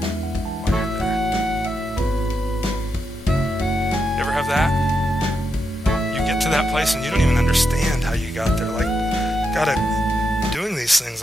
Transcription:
Already playing: E2 E3 G#3 D4 E4 G#4 B4
0.02 E5, snare, ride
0.23 F#5
0.35 kick, ride
0.45 A5
0.67 A1 A2 A3 E4 F#4 C#5, kick, ride
0.73 A4 C#5 E5
0.99 A1 A3 E4 F#4 C#5 F#5, ride
1.32 snare, ride
1.64 E5, ride
1.97 G#1 G#2 B3 F4 G#4 B4 C#5, kick, ride
2.30 ride
2.63 snare, ride
2.94 kick, ride
3.26 F#1 F#2 A3 E4 F#4 C#5 E5, kick, ride
3.59 F#1 A3 E4 F#4 C#5 F#5, ride
3.91 G#5, snare, ride
4.24 A5, ride
4.56 F#1 F#2 A3 D4 F#4 C#5, kick, ride
4.89 ride
5.21 snare, ride
5.54 kick, ride
5.85 A1 A2 A3 E4 G#4 A4 C#5 E5, kick, ride
6.18 A1 A3 E4 G#4 C#5 F#5, ride
6.51 snare, ride
6.83 E5, ride
7.14 E1 E2 E3 B3 E4 G#4 B4 D5, kick, ride
7.48 ride
7.82 snare, ride
8.14 kick, ride
8.45 A1 A2 A3 E4 G#4 C#5 E5, kick, ride
8.78 A1 A3 E4 G#4 B4 F#5, ride
9.11 snare, ride
9.44 G#5, ride
9.76 A1 G#3 A3 E4 C#5 A5, kick, ride
10.10 ride
10.42 snare, ride

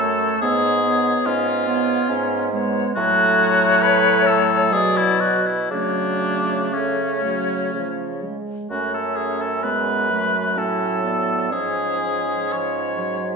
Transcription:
Already playing: F#2 A4
0.00 A3 C#5
0.41 G#2 B3 G#4 C#5
0.84 B3 C#5
1.26 G#2 C#4 F4
1.67 B3 C#5
2.09 G#2 C#4
2.52 G#3 B3 C#5
2.96 A2 F#3 A3 F#4 C#5
3.82 B4
4.26 A4
4.72 B2 F#3 G#4 D5
4.97 E4
5.20 F#4
5.46 E4
5.71 C#3 F#3 A3 D4 C#5
6.72 A3 C#4 C#5
7.24 F#3
7.73 C#3 F3 C#5
8.24 G#3
8.70 F#2 A3 C#4 F#4 C#5
8.94 A4
9.16 G#4
9.41 A4
9.63 G#3 B3 B4
10.10 F#3 A3
10.56 A2 C#4 A4 C#5
11.03 B3 D5
11.51 G#2 F3 C#4 G#4 C#5
12.02 C#5
12.52 F3 C#5
12.97 F#3

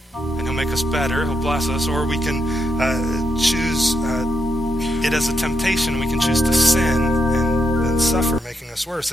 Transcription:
0.15 D#1 D#2 A#3 D#4 G4
6.22 D#1 D#2 A#3 D#4 G4 C5
7.76 A#4
8.26 G4

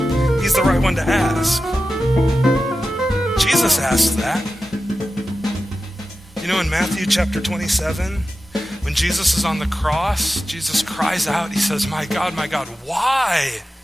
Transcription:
Already playing: D3 C4 F4 A4
0.00 A4
0.10 C2 C5, kick, snare, hi-hat pedal
0.28 A#4
0.37 A1 A4, brush sweep, kick, snare
0.45 F1
0.55 D1 C5
0.64 F1 D3 C4 F4 A4, kick, snare, hi-hat pedal
0.80 snare
0.91 G1, brush sweep, kick, snare
1.07 F3 B3 E4
1.18 A1 G4, kick, snare, hi-hat pedal
1.35 E4, snare
1.45 B1 F4, brush sweep, kick, snare
1.61 F#4, muted upright bass stroke
1.72 D2 G4, kick, snare, hi-hat pedal
1.90 A4, snare
2.00 C2 A#4, brush sweep, kick, snare
2.16 A#3 E4 A4
2.28 C3, snare, hi-hat pedal
2.44 G3 C#4 F4 C5, snare
2.54 A2 C#5, brush sweep, kick, snare
2.72 F4
2.82 F2 A4, kick, snare, hi-hat pedal
2.99 C5, snare
3.09 G2 B4, brush sweep, kick, snare
3.26 A4
3.36 A2 G4, snare, hi-hat pedal
3.53 F3 B3 E4 F4, snare
3.64 F2, high tom
3.80 high tom
3.91 D2 F3 B3 E4, snare, hi-hat pedal
4.07 snare
4.18 snare
4.35 snare
4.45 snare, hi-hat pedal
4.62 snare
4.73 high tom
4.89 high tom
5.00 hi-hat pedal, high tom
5.17 high tom
5.27 floor tom
5.44 snare
5.55 floor tom, hi-hat pedal
5.71 floor tom
5.82 snare
5.99 snare
6.09 hi-hat pedal
6.36 snare
6.53 snare
6.64 kick, hi-hat pedal
6.80 snare
6.91 high tom
7.07 high tom
7.18 kick, hi-hat pedal
7.35 high tom
7.45 floor tom
7.62 floor tom
7.73 kick, hi-hat pedal
7.89 floor tom
8.00 kick
8.16 kick
8.27 hi-hat pedal
8.55 snare
8.72 snare
8.82 kick, hi-hat pedal
8.99 kick
9.10 snare
9.26 kick
9.37 hi-hat pedal, high tom
9.54 snare
9.64 kick
9.81 kick
9.92 hi-hat pedal, mid tom
10.08 kick
10.20 snare
10.36 floor tom
10.47 hi-hat pedal
10.74 snare
10.91 snare
11.01 snare, hi-hat pedal
11.17 snare
11.28 high tom
11.45 snare
11.56 hi-hat pedal, high tom
11.72 high tom
11.83 floor tom
12.00 snare
12.10 snare, hi-hat pedal
12.27 snare
12.38 snare
12.54 snare
12.64 hi-hat pedal

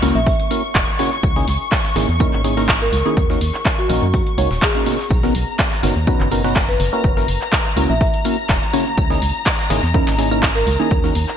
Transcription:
Already playing: C#6
0.02 C#2 A#3 C#4 E4 F#4 A#4, open hi-hat, tambourine
0.15 A#1 E5
0.27 E5, kick, open hi-hat
0.40 closed hi-hat
0.51 A#3 C#4 E4 F#4 A#4, open hi-hat, tambourine
0.75 E1, kick, snare, clap, tambourine
0.99 C#3 A#3 C#4 E4 F#4 C#5, snare, open hi-hat, tambourine
1.23 C#2, kick, tambourine
1.36 C#3 A#3 C#4 D#4 E4 G#4, snare
1.48 C#2, open hi-hat, tambourine
1.72 kick, snare, clap, tambourine
1.85 snare
1.96 G#1 C#3 A#3 C#4 D#4 E4 G#4, snare, open hi-hat, tambourine
2.09 E2
2.20 C#3 A#3 C#4 D#4 E4 A#4, kick, tambourine
2.33 G#1, clap
2.44 C#3 A#3 C#4 D#4 E4 G#4, open hi-hat, tambourine
2.57 C#3 A#3 C#4 D#4 E4 A#4, snare
2.69 kick, snare, clap, tambourine
2.82 A#4, snare
2.93 C#2, open hi-hat, tambourine
3.06 D#3 A#3 C#4 D#4 E4 G#4
3.17 D#2, kick, tambourine
3.30 D#3 A#3 C#4 D#4 F#4 A#4, snare
3.41 D#2, open hi-hat, tambourine
3.54 clap
3.65 kick, snare, clap, tambourine
3.79 F#4
3.90 A#1 D#3 A#3 C#4 D#4 F#4 A#4, open hi-hat, tambourine
4.02 F#2
4.14 kick, open hi-hat
4.27 closed hi-hat
4.38 C#2 D#3 A#3 C#4 D#4 F#4 C#5, open hi-hat, tambourine
4.51 D#1, snare
4.62 G#4, kick, snare, clap, tambourine
4.75 D#3 A#3 C#4 D#4 F#4 A#4
4.86 B2 A#3 C#4 D#4 F#4 A#4, open hi-hat, tambourine
4.99 snare
5.11 B1 A#5, kick, tambourine
5.23 B2 B3 C#4 D#4 F#4 A#4, snare
5.35 B1, open hi-hat, tambourine
5.59 kick, snare, clap, tambourine
5.72 snare
5.83 F#1 B2 B3 C#4 D#4 F#4 A#4, snare, open hi-hat, tambourine
5.96 D#2
6.07 B2 B3 C#4 D#4 F#4 B4, kick, tambourine
6.20 F#1, clap
6.31 B2 B3 C#4 D#4 F#4 A#4, open hi-hat, tambourine
6.44 B2 B3 C#4 D#4 F#4 B4, snare
6.56 kick, snare, clap, tambourine
6.69 B4, snare
6.80 F#1, open hi-hat, tambourine
6.93 A#3 C#4 E4 F#4 A#4
7.04 F#1, kick, tambourine
7.17 A#3 C#4 E4 F#4 A#4, snare
7.28 F#1, open hi-hat, tambourine
7.41 clap
7.52 kick, snare, clap, tambourine
7.77 C#2 A#3 C#4 E4 F#4 A#4, open hi-hat, tambourine
7.90 A#1 E5
8.01 E5, kick, open hi-hat
8.14 closed hi-hat
8.25 A#3 C#4 E4 F#4 A#4, open hi-hat, tambourine
8.49 E1, kick, snare, clap, tambourine
8.73 C#3 A#3 C#4 E4 F#4 C#5, snare, open hi-hat, tambourine
8.98 C#2, kick, tambourine
9.10 C#3 A#3 C#4 D#4 E4 G#4, snare
9.22 C#2, open hi-hat, tambourine
9.46 kick, snare, clap, tambourine
9.59 snare
9.70 G#1 C#3 A#3 C#4 D#4 E4 G#4, snare, open hi-hat, tambourine
9.83 E2, snare
9.94 C#3 A#3 C#4 D#4 E4 A#4, kick, tambourine
10.07 G#1, snare, clap, tambourine
10.18 C#3 A#3 C#4 D#4 E4 G#4, snare, open hi-hat
10.31 C#3 A#3 C#4 D#4 E4 A#4, tambourine
10.43 kick, snare, clap, tambourine
10.55 A#4, snare
10.67 C#2, open hi-hat, tambourine
10.80 D#3 A#3 C#4 D#4 E4 G#4
10.91 D#2, kick, tambourine
11.04 D#3 A#3 C#4 D#4 F#4 A#4, snare
11.15 D#2, open hi-hat, tambourine
11.28 clap

